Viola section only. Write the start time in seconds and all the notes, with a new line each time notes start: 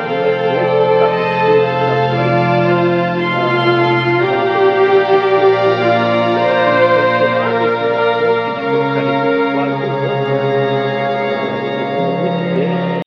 0.05 A4
2.15 F4
3.19 F4
4.22 G4
5.82 F4
6.37 C5
7.47 A#4
8.58 A#4
9.71 G#4